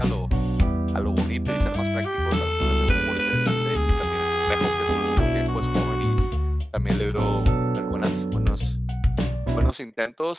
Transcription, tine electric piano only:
0.31 F#3 B3 D4 F#4
0.59 G3 B3 E4 G4
2.60 G3 B3 E4 F#4
2.88 G#3 B3 D4 G4
4.88 G#3 B3 D4 G4
5.17 F#3 B3 D4 F#4
7.16 F#3 B3 D4 A4
7.46 F#3 B3 D4 A4
8.89 F#5
9.18 D5
9.46 F#3 B3 D4 E4

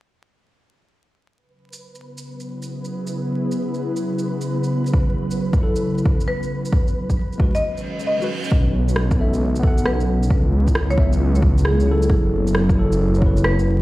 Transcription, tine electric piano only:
5.59 F#3 E4
5.63 A4
7.38 G#3 F#4
7.42 B4
8.20 G#3 F#4
8.24 B4
9.17 B3 A4
9.21 E5
9.60 B3 A4
9.67 F#5
10.96 C#3 B3
11.00 E5
11.83 F#3
11.87 E4
11.91 A4
12.75 F#3 E4 A4
13.18 F#3
13.22 E4 B4

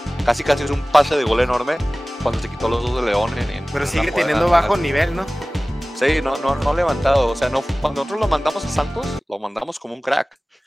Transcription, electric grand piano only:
Already playing: C4 D4 F4 G4 A4
0.45 C4 D4 F4 G4 A4
1.79 C4 D4 F4 G4 A4
2.60 C4 D4 F4 G4 A4
3.93 B3 D4 F4 G4 A4
4.74 B3 D4 F4 G4 A4
6.07 B3 D4 F4 G4 A4
6.88 B3 D4 F4 G4 A4
8.22 C4 D4 F4 G4 A4
9.02 C4 D4 F4 G4 A4

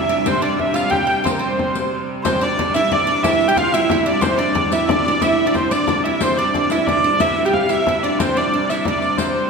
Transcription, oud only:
0.09 D4
0.26 C4
0.42 D4
0.74 F4
0.90 G4
1.07 D4
1.24 C4
1.39 C4
2.25 C4
2.41 D4
2.59 D4
2.76 E4
2.92 D4
3.07 D4
3.24 E4
3.49 G4
3.57 F4
3.74 E4
3.91 E4
4.06 D4
4.21 C4
4.39 D4
4.55 D4
4.72 E4
4.91 D4
5.08 D4
5.22 E4
5.47 D4
5.54 C4
5.71 D4
5.89 D4
6.05 E4
6.22 C4
6.39 D4
6.55 D4
6.72 E4
6.89 D4
7.04 D4
7.21 E4
7.46 G4
7.69 E4
7.89 E4
8.04 D4
8.20 C4
8.37 D4
8.54 D4
8.71 E4
8.88 D4
9.20 C4

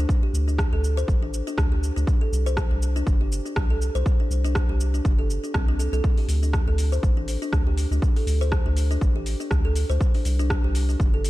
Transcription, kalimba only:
0.23 G4
0.48 D4
0.73 A4
0.97 C5
1.23 D4
1.47 D4
1.72 G4
1.96 D4
2.21 A4
2.46 C5
2.71 D4
2.96 D4
3.21 G4
3.46 D4
3.70 A4
3.95 C5
4.20 D4
4.45 D4
4.69 G4
4.94 D4
5.19 A4
5.44 D4
5.54 C4
5.68 D4
5.79 A4
5.93 A4
6.18 G4
6.43 D4
6.68 A4
6.92 C5
7.17 D4
7.42 D4
7.67 G4
7.92 D4
8.16 A4
8.41 C5
8.66 D4
8.91 D4
9.16 G4
9.40 D4
9.65 A4
9.89 C5
10.15 D4
10.39 D4
10.64 G4
10.89 D4
11.14 A4

